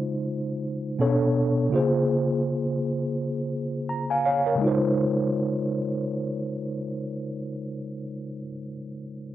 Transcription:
tine electric piano
Already playing: C#3 G#3 D#4 F4 C5
0.99 B2 B3 C#4 A4 C#5
1.07 D4
1.70 C#3 A#3 F4
1.74 G#4 C5
3.89 A#5
4.10 F5 G#5
4.25 C#5 F5
4.46 A#4 C#5
4.55 C#3 G#3
4.61 D#4 F4
4.67 C5

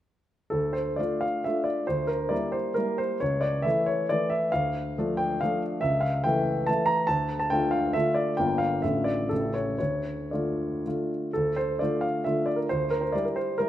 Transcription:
grand piano
0.50 D2 A4
0.73 C5
0.96 A3 D4 F4 D5
1.21 F5
1.44 A3 D4 F4 E5
1.64 D5
1.87 D2 C5
2.07 A#4
2.29 G3 A#3 E4 D5
2.52 C5
2.74 G3 A#3 E4 A#4
2.98 C5
3.20 C#2 C#5
3.41 D5
3.62 E3 A3 E4 E5
3.86 C#5
4.09 E3 A3 E4 D5
4.30 E5
4.52 D2 F5
4.98 F3 A3 D4
5.17 G5
5.41 F3 A3 D4 F5
5.81 C#2 E5
6.01 F5
6.24 E3 A3 E4 G5
6.67 E3 A3 E4 A5
6.86 A#5
7.07 D2 A5
7.39 A5
7.50 D3 A3 F4 G5
7.71 F5
7.93 D3 A3 F4 E5
8.14 D5
8.37 G1 D3 A#3 F4 G5
8.58 F5
8.82 A1 D3 A3 F4 E5
9.04 D5
9.29 A1 C#3 A3 E4 A4
9.54 C#5
9.78 D2 C#5
10.31 D3 A3 F4 D5
10.86 D3 A3 F4
11.33 D2 A4
11.56 C5
11.79 D3 A3 F4 D5
12.01 F5
12.24 D3 A3 F4 E5
12.46 D5
12.56 A#4
12.69 D2 C5
12.90 A#4
13.01 C5
13.12 G3 E4 D5
13.25 A#4
13.36 C5
13.58 G3 E4 A#4

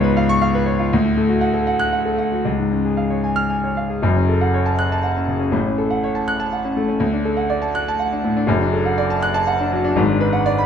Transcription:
grand piano
Already playing: C#2 G#2 B3 F4 C#5
0.04 B4
0.17 F5
0.29 C#6
0.41 F5
0.55 B4
0.66 C#5
0.79 F4
0.93 D2
1.05 A2
1.17 A3
1.29 F#4
1.41 F#5
1.53 A4
1.67 F#5
1.79 F#6
1.93 F#5
2.05 A4
2.18 F#5
2.32 F#4
2.45 C#2
2.58 G#2
2.71 C#4
2.85 G#4
2.97 F5
3.10 C#5
3.24 G#5
3.36 F6
3.50 G#5
3.64 C#5
3.77 F5
3.89 G#4
4.03 F#1 F#2
4.16 C#4
4.29 A4
4.41 F#5
4.54 C#5
4.66 A5
4.79 F#6
4.92 A5
5.03 F#5
5.16 C#4
5.28 C#3
5.39 C#4
5.51 A1 A2
5.65 C#4
5.78 A4
5.91 F#5
6.04 C#5
6.15 A5
6.28 F#6
6.40 A5
6.53 F#5
6.64 C#4
6.77 A3
6.88 C#4
7.00 D2
7.13 D4
7.25 A4
7.37 F#5
7.50 D5
7.62 A5
7.75 F#6
7.88 A5
8.00 F#5
8.12 D4
8.24 A2
8.37 D4
8.47 F#1 F#2
8.61 D4
8.73 A4
8.86 F#5
8.98 D5
9.10 A5
9.22 F#6
9.34 A5
9.47 F#5
9.60 D4
9.72 F#3
9.84 D4
9.96 G#1 G#2
10.10 D4
10.21 B4
10.33 F#5
10.46 D5
10.58 B5

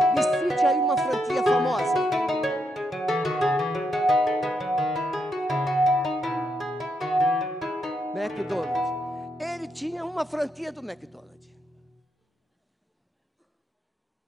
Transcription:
lute
0.01 E4
0.17 F#3 D#4
0.33 C#4
0.50 B3
0.97 E4
1.13 A4
1.30 F#4
1.46 E3 G#4
1.79 B3 E4
1.96 F#4
2.12 A3 E4
2.29 D#4
2.43 C#4
2.76 G#3
2.92 F#3
3.08 E3 A4
3.25 D#3 F#4
3.41 C#3 G#4
3.59 E3
3.75 F#3
3.93 G#3 F#4
4.09 B3 D#4
4.27 A3
4.43 G#3 B3
4.60 F#3
4.78 D#3
4.96 E4
5.13 G#4
5.32 F#4
5.50 C#3 E4
5.67 F#4
5.86 E4
6.05 D#4
6.23 B2 E4
6.60 G#4
6.80 E4
7.00 D#3 F#4
7.20 E3
7.41 F#3
7.62 G#3 E4
7.83 B3 D#4
8.24 E2
8.30 A3
8.36 B2
8.50 G#3
8.63 B3
8.75 E4

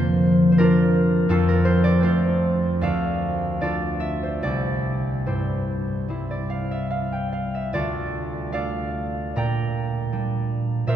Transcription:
harp
Already playing: F2 D3 F3 A#3 F4 A#4 C5 D5 F5
0.52 C5
0.58 D4 F4 A#4
1.29 F2 C4 F4 A4
1.49 A#4
1.65 C5
1.84 D5
2.01 A3 C4 F4 C5
2.06 A4
2.81 D2 A4 D5 F5
3.61 A3 D4 F4 A4 D5
4.00 E5
4.23 C5
4.42 C2 G4 D5
5.26 G2 E4 G4 C5
6.08 G3 C4 E4
6.31 D5
6.50 F5
6.71 E5
6.90 F5
7.12 G5
7.33 F5
7.55 E5
7.73 D2 F4 A4 D5
8.52 A3 D4 A4 D5 F5
9.36 A#2 D5 G5 A#5
10.12 G3 D4
10.87 A#2 A#4 C5 E5

